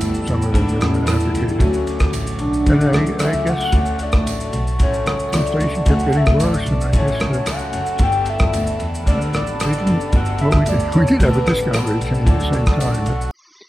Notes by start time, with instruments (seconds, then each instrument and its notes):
Already playing: clean electric guitar D3 G3 B3 D4 A4, synth keys G3 A3 B3 D4 A4, soft synth lead E4, ambient pad A4 G5 A5 B5
0.00 double bass D2, ride, tambourine, shaker
0.14 shaker
0.26 double bass E2, ride, shaker
0.42 shaker
0.52 double bass D2, clean electric guitar G3 B3 D4 A4, soft synth lead D4, kick, ride, shaker
0.68 shaker
0.79 double bass E2, synth keys G3 A3 B3 D4 E4, soft synth lead C#4, cross-stick, ride, shaker
0.94 shaker
1.06 double bass E2, clean electric guitar G3 B3 D4, soft synth lead E4, cross-stick, ride, tambourine, shaker
1.10 clean electric guitar A4
1.20 shaker
1.33 double bass C#2, ride, shaker
1.49 shaker
1.58 double bass D2, clean electric guitar D3 F#3 A3, synth keys F#3 A3 C#4 D4 A4, soft synth lead F#4, ambient pad F#5 C#6 D6, kick, ride, shaker
1.64 clean electric guitar C#4
1.74 shaker
1.87 ride, shaker
1.99 double bass D2, kick, cross-stick, shaker
2.13 double bass A1, ride, tambourine, shaker
2.27 shaker
2.39 double bass B1, soft synth lead D4, ride, shaker
2.54 shaker
2.66 double bass A1, clean electric guitar D3 F#3 A3, kick, ride, shaker
2.81 shaker
2.92 double bass C#2, synth keys F#3 A3 C#4 D4 A4, cross-stick, ride, shaker
3.06 shaker
3.19 clean electric guitar D3 F#3 A3, cross-stick, ride, tambourine, shaker
3.23 clean electric guitar C#4, soft synth lead E5
3.33 double bass C#2, shaker
3.46 double bass C#2, soft synth lead F#5, ride, shaker
3.60 shaker
3.72 double bass D2, clean electric guitar D3 F#3 A3 C#4, ambient pad A4 F#5 A5 C#6, kick, ride, shaker
3.86 shaker
3.99 clean electric guitar F#3 A3, soft synth lead D5, ride, shaker
4.12 double bass D2, kick, cross-stick, shaker
4.26 double bass A1, ride, tambourine, shaker
4.40 shaker
4.53 double bass B1, ride, shaker
4.67 shaker
4.79 double bass A1, clean electric guitar D3 F#3 A3 C#4, soft synth lead C#5, kick, ride, shaker
4.94 shaker
5.05 double bass C#2, soft synth lead C#5, cross-stick, ride, shaker
5.19 shaker
5.32 double bass C#2, clean electric guitar D3 F#3 A3, soft synth lead D5, cross-stick, ride, tambourine, shaker
5.47 shaker
5.59 double bass C#2, ride, shaker
5.75 shaker
5.85 double bass D2, clean electric guitar D3 F#3 A3 C#4, kick, ride, shaker
5.90 soft synth lead F#5
5.99 shaker
6.13 clean electric guitar F#3 A3, ride, shaker
6.17 soft synth lead E5
6.26 double bass D2, kick, cross-stick, shaker
6.39 double bass A1, ride, tambourine, shaker
6.44 soft synth lead D5
6.54 shaker
6.66 double bass B1, ride, shaker
6.81 shaker
6.92 double bass A1, clean electric guitar D3 F#3 A3 C#4, kick, ride, shaker
6.98 soft synth lead C#5
7.08 shaker
7.20 double bass C#2, cross-stick, ride, shaker
7.33 shaker
7.46 double bass C#2, clean electric guitar D3 F#3 A3, cross-stick, ride, tambourine, shaker
7.50 clean electric guitar C#4, soft synth lead F#5
7.59 shaker
7.72 double bass F#1, ride, shaker
7.86 shaker
7.99 double bass G1, clean electric guitar G3 B3 D4 A4, ambient pad G5 B5, kick, ride, shaker
8.03 soft synth lead G5
8.12 shaker
8.26 clean electric guitar D4 A4, soft synth lead E5, ride, shaker
8.30 clean electric guitar B3
8.39 double bass G1, kick, cross-stick, shaker
8.53 double bass D2, ride, tambourine, shaker
8.67 shaker
8.79 double bass E2, ride, shaker
8.95 shaker
9.06 double bass D2, clean electric guitar G3 B3 D4 A4, soft synth lead D5, kick, ride, shaker
9.21 shaker
9.33 double bass A1, soft synth lead D5, cross-stick, ride, shaker
9.47 shaker
9.59 double bass A1, clean electric guitar G3 B3 D4 A4, soft synth lead D5, cross-stick, ride, tambourine, shaker
9.73 shaker
9.87 double bass F#1, ride, shaker
10.01 shaker
10.12 double bass G1, clean electric guitar G3 B3 D4, soft synth lead F#5, kick, ride, shaker
10.18 clean electric guitar A4
10.26 shaker
10.38 soft synth lead E5, ride, shaker
10.52 double bass G1, kick, cross-stick, shaker
10.66 double bass D2, soft synth lead D5, ride, tambourine, shaker
10.80 shaker
10.92 double bass E2, soft synth lead C#5, ride, shaker
11.07 shaker
11.20 double bass D2, clean electric guitar G3 B3 D4 A4, soft synth lead B4, kick, ride, shaker
11.34 shaker
11.46 double bass A1, cross-stick, ride, shaker
11.60 shaker
11.72 double bass A1, clean electric guitar G3 B3 D4 A4, cross-stick, ride, tambourine, shaker
11.87 shaker
12.00 double bass B1, ride, shaker
12.13 double bass A1, shaker
12.25 double bass D2, clean electric guitar D3 C#4 F#4 A4, synth keys E3 A3 D4 A4, ambient pad F#5 C#6, kick, ride, shaker
12.29 synth keys F#3, soft synth lead D5
12.40 shaker
12.52 clean electric guitar F#4 A4, ride, shaker
12.66 double bass D2, kick, cross-stick, shaker
12.71 soft synth lead D5
12.80 double bass A1, ride, tambourine, shaker
12.94 shaker
13.06 double bass B1, soft synth lead F#5, ride, shaker
13.21 shaker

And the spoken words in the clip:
some of them had been advocated. And I, I guess inflation kept getting worse, and I guess the uh, they didn't. Well, we did we did have a discount rate change at the same time, but